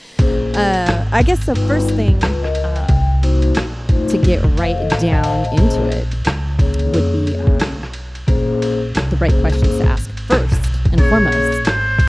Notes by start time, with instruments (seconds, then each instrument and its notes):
0.19 upright bass A#1, vibraphone A#3 C#4 G#4 C5, kick, ride
0.54 ride
0.73 ride
0.86 upright bass G#1, cross-stick, hi-hat pedal, ride
1.20 kick, ride
1.41 ride
1.53 upright bass G1, vibraphone G3 D#4 F4 B4, ride
1.89 ride
2.08 kick
2.21 upright bass C#2, vibraphone F4 B4, cross-stick, hi-hat pedal, ride
2.42 vibraphone A#4 D#5, cross-stick
2.55 ride
2.75 vibraphone G5, ride
2.88 upright bass C2, kick, ride
3.22 vibraphone A#3 D#4 F#4 C5, ride
3.42 ride
3.55 upright bass A#1, cross-stick, hi-hat pedal, ride
3.89 vibraphone A3 D#4 F4 C5, kick, ride
4.10 ride
4.23 upright bass F1, kick, ride
4.44 kick
4.57 vibraphone C5 F5, ride
4.78 vibraphone A4 D#5
4.90 upright bass A1, vibraphone C5 F5, cross-stick, hi-hat pedal, ride
5.11 vibraphone D#5 A5, kick, cross-stick
5.24 vibraphone C5 F5, ride
5.45 vibraphone D#5 A5, ride
5.56 upright bass A#1, vibraphone A#3 C#4 G#4 C5, kick, ride
5.92 ride
6.11 ride
6.25 upright bass C#2, cross-stick, hi-hat pedal, ride
6.58 vibraphone A#3 C#4 G#4 C#5, kick, ride
6.79 ride
6.93 upright bass F2, ride
7.27 ride
7.47 kick
7.60 upright bass B1, cross-stick, hi-hat pedal, ride
7.83 cross-stick
7.93 ride
8.15 ride
8.27 upright bass A#1, vibraphone A#3 C#4 G#4 C5, kick, ride
8.62 ride
8.95 upright bass C2, cross-stick, hi-hat pedal, ride
9.29 vibraphone A#3 C#4 G#4 C5, kick, ride
9.50 cross-stick, ride
9.62 upright bass G#1, kick, ride
9.84 kick
9.97 ride
10.17 ride
10.30 upright bass B1, cross-stick, hi-hat pedal, ride
10.52 kick, cross-stick
10.64 ride
10.85 kick, ride
10.97 upright bass A#1, vibraphone A#3 C#4 G#4 C#5, muted trumpet C#5, kick, ride
11.32 ride
11.52 ride
11.62 upright bass G#1, muted trumpet C#5, hi-hat pedal, ride
11.67 muted trumpet C5, cross-stick
11.99 kick, ride